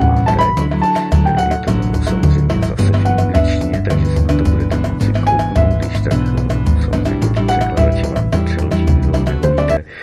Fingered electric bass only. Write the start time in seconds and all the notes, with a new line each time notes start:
0.01 A2
0.28 A1
0.57 D2
1.12 D2
1.68 A1
2.23 D3
2.50 G#1
2.79 G1
3.34 G1
3.73 G1
3.90 D2
4.29 D2
4.45 G1
5.01 G#1
5.56 G#1
5.95 G#1
6.11 B1
6.50 B1
6.66 G#1
7.21 A1
7.77 A1
8.16 A1
8.33 E2
8.72 E2
8.88 C2
9.43 D2